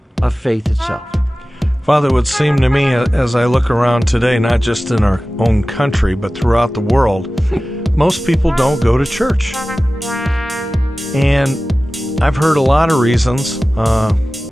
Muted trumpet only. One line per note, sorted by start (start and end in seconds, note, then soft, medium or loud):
0.80 0.94 F4 medium
2.34 2.43 G#4 medium
2.47 2.54 G#4 medium
2.72 2.78 G#4 medium
2.82 2.91 G#4 medium
8.47 8.62 F4 medium
9.54 9.63 C4 medium
9.68 9.74 C4 medium
10.02 10.70 A#3 medium